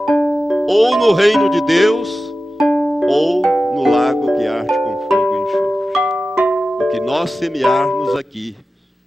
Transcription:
0.08 D4 D5 A5
0.50 F#4 D5
0.92 E5 C6
1.34 C#4 D5 B5
1.76 E4 A4
2.60 D4 D5 A5
3.02 F#4 D5
3.44 B4 G5
3.85 D4 A4 F#5
4.27 F#4 D5
4.69 C5 A5
5.11 G4 D5 B5
5.53 G4 D5
5.95 F#5 D6
6.37 F#4 E5 C6
6.80 A4 D5
7.64 G4 D5 B5
8.07 G4 B4

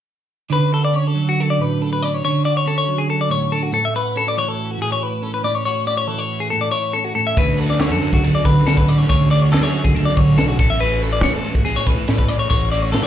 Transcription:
0.50 D3 C#4 B4
0.74 F#4 A4
0.85 D5
0.93 C#4 C#5
1.07 A4
1.15 F#3
1.29 F#4
1.40 A4
1.50 D5
1.59 A2 B4
1.82 D4 A4
1.93 B4
2.03 C#4 D5
2.14 C#5
2.24 D3 C#4 C#5
2.45 F#4 D5
2.57 C#5
2.66 C#4 A4
2.78 C#5
2.88 F#3
2.98 G#4
3.10 A4
3.21 D5
3.29 A2 C#5
3.52 D4 A4
3.63 F#4
3.72 A2 C#4 A4
3.85 E5
3.96 F#4 B4
4.16 C#4 A4
4.28 D5
4.37 E3 C#5
4.48 A4
4.71 F#4
4.78 A2 G#4
4.92 C#5
5.02 E4 B4
5.22 C#4 A4
5.34 B4
5.44 A2 C#4 D5
5.55 C#5
5.65 F#4 C#5
5.87 C#4 D5
5.97 C#5
6.07 E3 A4
6.18 C#5
6.40 G#4
6.50 A2 A4
6.61 D5
6.71 E4 C#5
6.93 C#4 A4
7.04 F#4
7.15 A2 C#4 A4
7.27 E5
7.36 D2 D3 C#4 B4, kick, ride
7.58 F#4 A4, ride
7.70 D5, snare
7.79 D3 C#4 C#5, snare, ride
7.90 F#2 A4
8.01 F#3, ride
8.12 D3 F#4, kick, snare
8.22 D2 A4, ride
8.35 D5
8.45 A2 D3 B4, kick, ride
8.65 D3 D4 A4, snare, ride
8.77 B4, kick
8.88 C#4 D5, ride
8.98 C#5, snare
9.09 D2 D3 C#4 C#5, kick, ride
9.31 F#4 D5, ride
9.42 C#5
9.52 D3 C#4 A4, snare, ride
9.62 F#2 C#5, snare
9.72 F#3, ride
9.84 D3 G#4, kick
9.94 D2 A4, ride
10.05 D5, snare
10.15 A2 D3 C#5, kick, ride
10.36 B1 D4 A4, snare, ride
10.48 F#4, snare
10.57 A1 A2 C#4 A4, kick, ride
10.70 E5
10.80 F#4 B4, ride
11.02 C#4 A4, ride
11.13 D5
11.21 A2 E3 C#5, snare, ride
11.33 C#2 A4
11.44 ride
11.55 A2 F#4, kick
11.65 A1 A2 G#4, ride
11.76 C#5, snare
11.86 A2 C#4 B4, kick, snare, ride
11.97 E4
12.08 A2 C#4 A4, snare, ride
12.18 B4, kick
12.28 A2 C#4 D5, ride
12.39 C#5
12.50 A1 F#4 C#5, kick, ride
12.72 C#4 D5, ride
12.82 C#5
12.91 A2 E3 A4, snare, ride
13.03 C#5

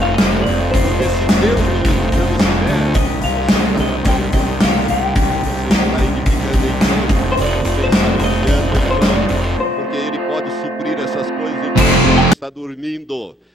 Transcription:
Already playing: F1 F2
0.02 F3 A3 C4 F4 F5
0.15 F2 C3 F3 A3 C4 F4 D#5, snare, open hi-hat
0.20 F1
0.30 F3 A3 C4 F4
0.42 F3 A3 C4 D5
0.46 F1 F4, open hi-hat
0.59 F3 A3 C4 F4
0.71 F1 F2 C3 F3 A3 C4 F4 C5, kick, open hi-hat
1.00 F1 F3 A3 C4 F4 C5, open hi-hat
1.15 F3 A3 C4 F4
1.29 F1 F2 C3 F3 A3 C4 F4, snare, open hi-hat
1.57 F1 F3 A3 C4 F4, kick, open hi-hat
1.85 F1, kick, open hi-hat
2.00 F3 A3 C4 F4
2.12 F1 F3 A3 C4 F4, kick, open hi-hat
2.28 F3 A3 C4 F4
2.40 F1 F2 C3 F3 A3, snare, open hi-hat
2.44 C4 F4
2.55 F3 A3 C4 F4
2.67 D2 F3 A3, open hi-hat
2.72 C4 F4
2.84 F3 A3 C4 F4
2.94 C2 C3 D#3 G3 D#5, kick, open hi-hat
2.99 D4 G4
3.22 C2 D#3 G3 D4 F5, open hi-hat
3.26 G4
3.37 G3 D4 G4
3.49 C2 C3 D#3 G3 D4 D#5, snare, open hi-hat
3.53 G4
3.77 C2 D#3 G3 D4 G4 D#5, open hi-hat
4.05 C2 G5, kick, open hi-hat
4.20 G3 D4 G4
4.33 C2 D#3 G3 D4 G4 D#5, kick, open hi-hat
4.47 G3 D4 G4
4.60 C2 C3 D#3 G3 D4 G4 F5, snare, open hi-hat
4.75 G3 D4 G4
4.88 C2 D#3 G3 D4 G4 G5, open hi-hat
5.01 G3 D4 G4
5.14 C2 C3 D#3 G3 D4 G4, kick, open hi-hat
5.43 C2 D#3 G3 D4 G4, open hi-hat
5.57 G3 D4 G4
5.71 C2 C3 D#3 G3 D4 G4, snare, open hi-hat
5.98 C2 D#3 G3 D4 G4, kick, open hi-hat
6.26 C2, kick, open hi-hat
6.40 G3 D4 G4
6.53 C2 D#3 G3 D4 G4, kick, open hi-hat
6.68 G3 D4 G4
6.81 C2 C3 D#3 G3 D4 G4, snare, open hi-hat
6.96 G3 D4 G4
7.09 F1 F2 C3 F3 A3 C4 F4, kick, open hi-hat
7.24 F3 A3 C4 F4
7.32 C5
7.37 F1 F2 C3 F3 A3 C4 F4, open hi-hat
7.41 D5
7.64 F1 F3 A3 C4 F4, open hi-hat
7.77 F3 A3 C4 F4
7.84 C5
7.90 F1 F2 C3 F3 A3 C4 F4, snare, open hi-hat
8.19 F1 F3 A3 C4 F4, open hi-hat
8.24 D#5
8.47 F1 D5, kick, open hi-hat
8.61 F3 A3 C4 F4
8.75 F1 F3 A3 C4 F4, kick, open hi-hat
8.88 F3 A3 C4 F4 C5
9.01 F1 F2 C3 F3 A3 C4 F4 D5, snare, open hi-hat
9.16 F3 A3 C4 F4
9.29 F1 F3 A3 C4 F4, open hi-hat
9.44 F3 A3 C4 F4 C5
9.57 F2 C3 F3 A3 C4 F4 C5
9.85 F3 A3 C4 F4
10.01 F3 A3 C4 F4
10.14 F2 C3 F3 A3 C4 F4
10.41 F3 A3 C4 F4
10.82 F3 A3 C4 F4
10.95 F3 A3 C4 F4
11.09 F3 A3 C4 F4
11.23 F2 C3 F3 A3 C4 F4
11.36 F3 A3 C4 F4
11.50 F3 A3 C4 F4
11.63 F3 A3 C4 F4
11.76 F1 F2 C3 F3 A3 C4, kick, crash
11.80 C4 C5
11.91 snare
12.04 F1 C3 F3 A3 C4
12.17 F3 A3 C4 G4 G5

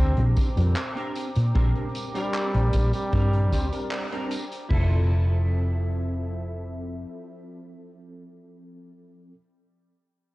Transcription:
Already playing: D2 C4 D4 G4 A#4 C5 G5 A#5 D6
0.17 A#1, closed hi-hat
0.37 kick, closed hi-hat, tambourine
0.56 F2 G3 C4 D4 A#4, closed hi-hat, tambourine
0.76 clap, closed hi-hat, tambourine
0.96 C4 D4 G4 A#4, closed hi-hat
1.15 closed hi-hat, tambourine
1.35 A#2, closed hi-hat, tambourine
1.54 A#1 G3 C4 D4 G4 A#4, kick, closed hi-hat, tambourine
1.75 closed hi-hat
1.95 closed hi-hat, tambourine
2.14 G3 C4 D4 G4 A#4, closed hi-hat, tambourine
2.33 clap, closed hi-hat, tambourine
2.53 A#1 G3 C4 D4 A#4, closed hi-hat
2.73 A#1, muted clean electric guitar stroke, kick, closed hi-hat, tambourine
2.93 G3, closed hi-hat, tambourine
3.12 G2 C4 D4 G4 A#4, kick, closed hi-hat, tambourine
3.33 closed hi-hat
3.52 D2 G3 C4 D4 C5, kick, closed hi-hat, tambourine
3.72 G3 C4 D4 A#4, closed hi-hat, tambourine
3.91 clap, closed hi-hat, tambourine
4.11 G3 C4 D4 G4 A#4, closed hi-hat
4.31 closed hi-hat, tambourine
4.52 closed hi-hat, tambourine
4.69 F1 F3 C4 E4 F4 A4 E5, kick, crash
4.73 A4

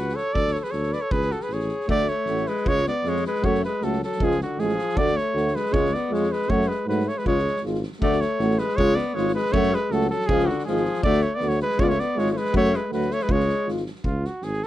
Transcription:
Already playing: C#2 F#4 B4
0.08 snare
0.15 A4 C#5, snare
0.34 D2 A4 D5, kick
0.47 snare
0.52 A4 C#5, snare
0.59 A4 B4 C#5
0.64 G#4, snare
0.71 D2 A4 C#5, snare
0.83 snare
0.92 B4 D5, snare
1.01 A4 C#5
1.11 C#2 G#4 B4, kick
1.21 snare
1.30 F#4 A4, snare
1.40 G#4 B4, snare
1.49 A1 G#4, snare
1.53 C#5
1.59 snare
1.68 snare
1.80 snare
1.88 D2 A3 F#4 D5, kick
1.97 snare
2.07 A3 C#5, snare
2.25 A1 A3 F#4, snare
2.36 snare
2.46 G#3 B4, snare
2.56 snare
2.65 C#2 G#3 F4 C#5, kick
2.77 snare
2.85 B3 D5, snare
3.04 F2 G#3 F4, snare
3.09 C#5
3.16 snare
3.24 G#3 B4, snare
3.35 snare
3.43 F#2 A3 F#4 C#5, kick
3.47 A3
3.54 snare
3.63 G#3 B4, snare
3.81 C#2 A3 F#4 A4, snare
3.85 F#3
3.92 snare
4.03 F#3 A4, snare
4.12 snare
4.19 C#2 F3 G#3 F4, kick
4.24 G#4
4.31 snare
4.41 D3 F#4, snare
4.57 A1 F3 G#3 F4 G#4, snare
4.68 snare
4.78 snare
4.89 snare
4.95 D2 A3 F#4 D5, kick
5.00 A3
5.06 snare
5.16 A3 C#5, snare
5.34 D2 A3 F#4, snare
5.47 snare
5.55 G#3 B4, snare
5.65 snare
5.71 C#2 G#3 F4 C#5, kick
5.85 snare
5.93 B3 D5, snare
6.10 F2 G#3 F4
6.14 C#5, snare
6.23 snare
6.32 G#3 B4, snare
6.42 snare
6.47 F#2 A3 F#4 C#5, kick
6.61 snare
6.68 G#3 B4, snare
6.86 G#2 F#3 A3 F#4 B4, snare
7.00 snare
7.06 A3 C#5, snare
7.16 G#3 B4, snare
7.25 C#2 G#3 F4 C#5, kick
7.38 snare
7.47 snare
7.56 snare
7.63 G#1 G#3 F4, snare
7.74 snare
7.83 snare
7.92 snare
8.01 D2 A3 F#4 D5, kick
8.12 snare
8.20 A3 C#5, snare
8.39 A1 A3 F#4, snare
8.50 snare
8.58 G#3 B4, snare
8.68 snare
8.76 C#2 G#3 F4 C#5, kick
8.88 snare
8.95 B3 D5, snare
9.14 G#1 G#3 F4 C#5, snare
9.28 snare
9.34 G#3 B4, snare
9.45 snare
9.52 F#2 A3 F#4 C#5, kick
9.63 snare
9.72 G#3 B4, snare
9.90 C#2 F#3 A3 F#4 A4, snare
10.00 snare
10.09 F#3 A4, snare
10.20 snare
10.27 C#2 F3 G#3 F4 G#4, kick
10.39 snare
10.46 D3 F#4, snare
10.58 snare
10.65 G#1 F3 G#3 F4 G#4, snare
10.76 snare
10.85 snare
10.94 snare
11.02 D2 A3 F#4 D5, kick
11.13 snare
11.20 A3 C#5, snare
11.35 B3 D5
11.40 D2 A3 F#4, snare
11.48 A3 C#5, snare
11.59 G#3 B4, snare
11.69 snare
11.78 C#2 G#3 F4 C#5, kick
11.83 B3 D5
11.89 A3 C#5, snare
11.99 B3 D5, snare
12.16 G#1 G#3 F4 C#5, snare
12.26 snare
12.31 A3 C#5
12.36 G#3 B4, snare
12.45 snare
12.52 F#2 A3 F#4, kick
12.57 C#5
12.64 snare
12.73 G#3 B4, snare
12.90 D2 F#3 A3 F#4 B4, snare
13.01 snare
13.10 A3 C#5, snare
13.19 G#3 B4, snare
13.28 C#2 G#3 F4, kick
13.32 G#3 C#5
13.39 snare
13.48 snare
13.65 G#1 G#3 F4, snare
13.76 snare
13.86 snare
13.95 snare
14.04 C#2 F4, kick
14.24 F#4, snare
14.42 G#1 G#4, snare
14.53 snare
14.62 A4, snare

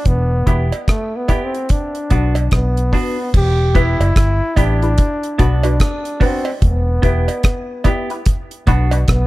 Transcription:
0.05 E1 B3, kick, closed hi-hat
0.46 E1 B3 E4 G4 B4, kick, closed hi-hat
0.72 closed hi-hat, cowbell
0.88 A3, kick, cross-stick, closed hi-hat
1.16 B3
1.28 B3 E4 G4 B4, kick, closed hi-hat, cowbell
1.45 C4
1.54 closed hi-hat
1.69 D4, kick, closed hi-hat
1.95 closed hi-hat
2.10 B1 B3 D4 F#4 B4, kick, closed hi-hat
2.35 closed hi-hat, cowbell
2.51 B1 B3, kick, cross-stick, closed hi-hat
2.77 closed hi-hat
2.92 B3 D4 F#4 B4, kick, open hi-hat
3.34 E1 G4, kick, crash
3.75 B3 E4 G4 B4, kick, closed hi-hat
4.00 F#1, closed hi-hat, cowbell
4.16 G1, kick, cross-stick, closed hi-hat
4.56 A1 B3 D4 E4 G4 B4, kick, closed hi-hat, cowbell
4.82 E4 G4 B4, closed hi-hat
4.98 kick, closed hi-hat
5.23 closed hi-hat
5.38 B1 B3 D4 F#4 B4, kick, closed hi-hat
5.63 D4 F#4 B4, closed hi-hat, cowbell
5.80 kick, cross-stick, closed hi-hat
6.05 closed hi-hat
6.20 B3 C4 D4 F#4 B4, kick, open hi-hat
6.45 cowbell
6.62 E1 B3, kick, closed hi-hat
7.02 E1 B3 E4 G4 B4, kick, closed hi-hat
7.28 closed hi-hat, cowbell
7.43 kick, cross-stick, closed hi-hat
7.84 B3 E4 G4 B4, kick, closed hi-hat, cowbell
8.10 E4 G4 B4, closed hi-hat
8.26 kick, closed hi-hat
8.51 closed hi-hat
8.67 B1 B3 D4 F#4 B4, kick, closed hi-hat
8.91 D4 F#4 B4, closed hi-hat, cowbell
9.08 B1 B3, kick, cross-stick, closed hi-hat

